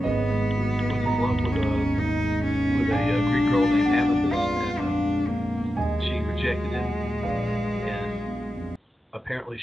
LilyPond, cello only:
\new Staff \with { instrumentName = "Cello" } { \time 6/8 \key bes \phrygian \tempo 4. = 41 ces'4. des'8 ees'8 des'8 | d'4. f'8 d'8 bes8 | aes2. | }